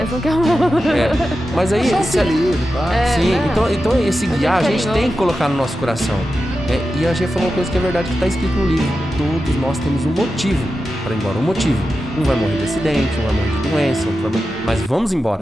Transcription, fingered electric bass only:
Already playing: A#1
0.78 A1
1.13 E1
1.49 E1
1.83 A1
2.17 A1
2.52 C2
2.87 C2
3.22 E2
3.56 E2
3.91 E1
4.26 E1
4.60 G1
4.95 G1
5.29 G1
5.63 G1
5.98 B1
6.33 B1
6.68 E1
7.03 E1
7.38 A1
7.73 A1
8.07 C2
8.42 C2
8.77 E2
9.12 E2
9.46 E1
9.82 E1
10.17 G1
10.51 G1
10.87 G1
11.21 G1
11.56 B1
11.90 G#1
12.25 A1
12.60 A1
12.95 D2
13.28 D2
13.64 F#2
13.99 F#2
14.33 A2
14.68 D#2

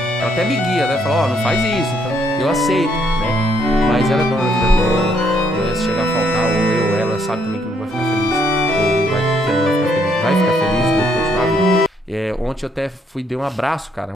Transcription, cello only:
Already playing: B2
0.96 G#2
1.35 A2
1.72 B2
2.10 C#3
2.48 D3
2.86 E3
3.24 A2
3.62 D3
4.00 C3
4.39 B2
4.78 D#3
5.17 D#3
5.56 E3
7.92 B2
8.31 D3
8.70 E3
9.08 C3
9.46 D3
9.84 E3
10.23 F#3
10.41 E3
10.60 D#3
10.79 C3
10.98 B2
11.17 D#3
11.36 E3
11.55 F#3
11.74 E3

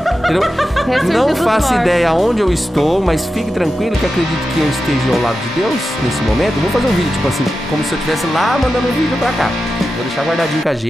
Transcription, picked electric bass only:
0.12 E1
0.70 E1
1.59 B1
2.47 B1
3.06 F#2
3.95 C2
4.25 C2
5.98 D2
6.29 G1
8.62 A#1
8.91 A#1

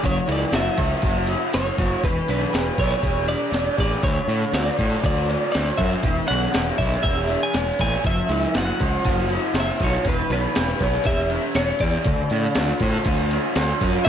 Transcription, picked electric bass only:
0.04 F#1
0.28 C#2
0.52 F#1
0.78 C#2
1.03 F#1
1.55 F#1
1.78 F#1
2.04 E1
2.29 B1
2.54 E1
2.78 B1
3.03 E1
3.52 E1
3.79 A1
4.03 D2
4.28 A2
4.53 D2
4.79 A2
5.04 D2
5.55 D2
5.79 F#2
6.03 E1
6.31 B1
6.55 E1
6.80 B1
7.04 E1
7.55 E1
7.80 A1
8.05 F#1
8.29 C#2
8.55 F#1
8.81 C#2
9.05 F#1
9.54 F#1
9.81 B1
10.05 E1
10.30 B1
10.57 E1
10.81 B1
11.06 E1
11.55 E1
11.81 E2
12.06 D2
12.31 A2
12.56 D2
12.81 A2
13.06 D2
13.56 D2
13.82 F#2

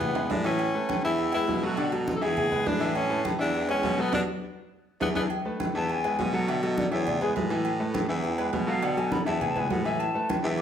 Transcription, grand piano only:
Already playing: E3 E4 E5
0.16 G#3 G#4 B4
0.45 E3 E4 E5
0.75 A3 A4 B4
1.04 E3 E4 E5
1.34 G#3 G#4 B4
1.63 F#3 F#4 A4
1.78 D3 D4 D5
1.92 F#3 F#4 A4
2.21 E3 E4 E5
2.51 G#3 G#4 B4
2.80 E3 E4 E5
3.10 A3 A4 B4
3.39 E3 E4 E5
3.68 G#3 G#4 B4
3.98 F#3 F#4 A4
4.12 B3 D4 F#4
5.00 D4 E4 G#4
5.15 D4 E4 G#4
5.45 A3 A4 B4
5.75 E3 E4 E5
6.04 G#3 G#4 B4
6.33 F#3 F#4 A4
6.48 D3 D4 D5
6.62 F#3 F#4 A4
6.91 E3 E4 E5
7.22 G#3 G#4 B4
7.50 E3 E4 E5
7.79 A3 A4 B4
8.09 E3 E4 E5
8.38 G#3 G#4 B4
8.67 F#3 F#4 A4
8.82 D3 D4 D5
8.97 F#3 F#4 A4
9.26 E3 E4 E5
9.55 G#3 G#4 B4
9.85 E3 E4 E5
10.14 A3 A4 B4
10.44 E3 E4 E5

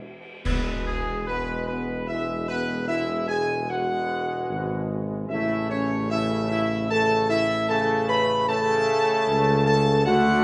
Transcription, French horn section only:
0.45 B3
0.87 G#3
1.28 B3
1.69 B3
2.09 E4
2.49 B3
2.88 E4
3.27 G#4
3.69 F#4
5.30 E4
5.70 C#4
6.11 E4
6.50 E4
6.90 A4
7.30 E4
7.69 A4
8.09 B4
8.48 A4
9.66 A4
10.06 F#4

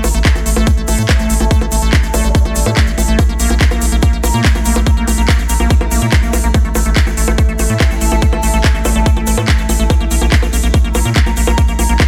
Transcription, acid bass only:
0.04 A3
0.14 A3
0.25 A3
0.35 A3
0.46 A3
0.56 A3
0.67 A3
0.77 A3
0.88 A3
0.98 A3
1.09 A3
1.19 A3
1.30 A3
1.40 A3
1.51 A3
1.61 A3
1.72 A3
1.82 A3
1.93 A3
2.03 A3
2.14 A3
2.24 A3
2.35 A3
2.45 A3
2.56 A3
2.66 A3
2.77 A3
2.87 A3
2.98 A3
3.08 A3
3.19 A#3
3.29 A#3
3.40 A#3
3.50 A#3
3.61 A#3
3.71 A#3
3.82 A#3
3.92 A#3
4.03 A#3
4.13 A#3
4.24 A#3
4.34 A#3
4.45 A#3
4.55 A#3
4.66 A#3
4.76 A#3
4.87 A#3
4.97 A#3
5.07 A#3
5.18 A#3
5.28 A#3
5.39 A#3
5.49 A#3
5.60 A#3
5.70 A#3
5.81 A#3
5.91 A#3
6.02 A#3
6.12 A#3
6.23 A#3
6.33 A#3
6.44 A#3
6.54 A3
6.65 A3
6.75 A3
6.86 A3
6.96 A3
7.07 A3
7.17 A3
7.28 A3
7.38 A3
7.49 A3
7.59 A3
7.70 A3
7.80 A3
7.91 A3
8.01 A3
8.12 A3
8.22 A3
8.33 A3
8.43 A3
8.54 A3
8.64 A3
8.75 A3
8.85 A3
8.96 A3
9.06 A3
9.17 A3
9.27 A3
9.38 A3
9.48 A3
9.59 A3
9.69 A3
9.79 A3
9.90 A#3
10.00 A#3
10.11 A#3
10.21 A#3
10.32 A#3
10.42 A#3
10.53 A#3
10.63 A#3
10.74 A#3
10.84 A#3
10.95 A#3
11.05 A#3
11.16 A#3
11.26 A#3
11.37 A#3
11.47 A#3
11.58 A#3
11.68 A#3
11.79 A#3
11.89 A#3
12.00 A#3

